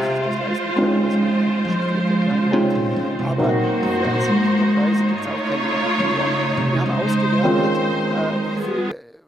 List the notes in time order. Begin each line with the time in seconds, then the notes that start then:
Already playing: C3 G#3 F4 C5
0.76 G#3 C4 C#4 D#4 F4
1.65 F3
2.31 C#3
2.51 C3 G#3 C4 C#4 D#4 F4
2.75 A#2
2.96 C#3
3.19 C3
3.38 A#2 F#3 A#3 C4 D#4 F#4 C5
3.42 A#3 F#4
3.62 D#2
3.83 F#2
4.04 A#2
4.26 G#2
5.12 A3 F4 C#5
6.00 C#3
6.57 C3
6.85 C#3 G#3 C5
7.44 D#3 G#3 C4 C#4 F4
8.58 G3 B3 F4 G#4